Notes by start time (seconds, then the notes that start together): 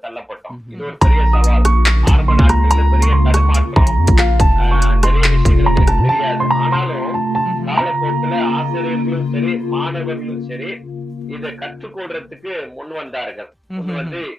1.01 A#1 C#3 A#3 F4 A#5, kick, closed hi-hat
1.33 D#6
1.44 closed hi-hat
1.65 C#6, cross-stick, closed hi-hat
1.85 clap, closed hi-hat
2.07 A#1, kick, closed hi-hat
2.28 C6
2.39 C#2, kick
2.49 A#5, cross-stick, closed hi-hat
2.71 A#5, closed hi-hat
3.02 C#6, closed hi-hat
3.12 C6
3.34 C#6, cross-stick, closed hi-hat
3.54 closed hi-hat
3.76 A#1 A#5, kick
3.87 closed hi-hat
3.97 F2
4.07 A#1, kick, closed hi-hat
4.18 F5, cross-stick, clap, closed hi-hat
4.40 F1 C3 A3 A5, kick, closed hi-hat
4.71 C#6
4.82 closed hi-hat
5.03 C6, cross-stick, closed hi-hat
5.24 clap, closed hi-hat
5.45 F1, kick, closed hi-hat
5.66 D#1 A#5
5.77 F1, kick
5.87 A5, cross-stick, closed hi-hat
5.98 C3
6.09 A5
6.40 C6
6.50 A#5
6.72 C6
7.14 A5
7.35 A5
7.77 C#3 A#3 F4 A#5